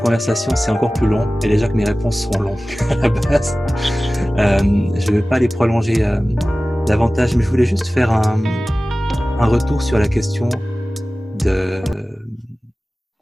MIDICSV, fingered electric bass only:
0, 0, Header, 1, 2, 480
1, 0, Start_track
1, 0, Tempo, 909091
1, 504, Time_signature, 6, 3, 24, 8
1, 6299, End_track
2, 0, Start_track
2, 0, Title_t, "Fingered electric bass"
2, 0, Program_c, 0, 33
2, 0, Note_on_c, 0, 43, 57
2, 271, Note_off_c, 0, 43, 0
2, 271, Note_on_c, 0, 38, 97
2, 487, Note_off_c, 0, 38, 0
2, 508, Note_on_c, 0, 31, 104
2, 998, Note_off_c, 0, 31, 0
2, 998, Note_on_c, 0, 33, 70
2, 1450, Note_off_c, 0, 33, 0
2, 1479, Note_on_c, 0, 34, 73
2, 1691, Note_off_c, 0, 34, 0
2, 1714, Note_on_c, 0, 29, 93
2, 1928, Note_off_c, 0, 29, 0
2, 1951, Note_on_c, 0, 34, 91
2, 2428, Note_off_c, 0, 34, 0
2, 2428, Note_on_c, 0, 41, 71
2, 3125, Note_off_c, 0, 41, 0
2, 3153, Note_on_c, 0, 34, 84
2, 3368, Note_off_c, 0, 34, 0
2, 3389, Note_on_c, 0, 39, 83
2, 3846, Note_off_c, 0, 39, 0
2, 3867, Note_on_c, 0, 41, 65
2, 4356, Note_off_c, 0, 41, 0
2, 4356, Note_on_c, 0, 43, 73
2, 4569, Note_off_c, 0, 43, 0
2, 4592, Note_on_c, 0, 31, 93
2, 4807, Note_off_c, 0, 31, 0
2, 4828, Note_on_c, 0, 36, 91
2, 5307, Note_off_c, 0, 36, 0
2, 5307, Note_on_c, 0, 43, 63
2, 6031, Note_off_c, 0, 43, 0
2, 6031, Note_on_c, 0, 38, 100
2, 6247, Note_off_c, 0, 38, 0
2, 6269, Note_on_c, 0, 31, 92
2, 6299, Note_off_c, 0, 31, 0
2, 6299, End_track
0, 0, End_of_file